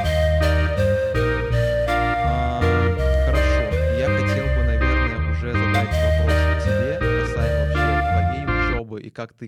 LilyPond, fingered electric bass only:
\new Staff \with { instrumentName = "Fingered electric bass" } { \clef bass \time 4/4 \key c \dorian \tempo 4 = 164 ees,2 g,8 r8 bes,,4 | bes,,2 d,8 r8 f,4 | c,2 ees,8 r8 g,4 | c,2 ees,8 r8 g,4 |
ees,2 g,8 r8 bes,,4 | d,2 f,8 r8 a,,4 | }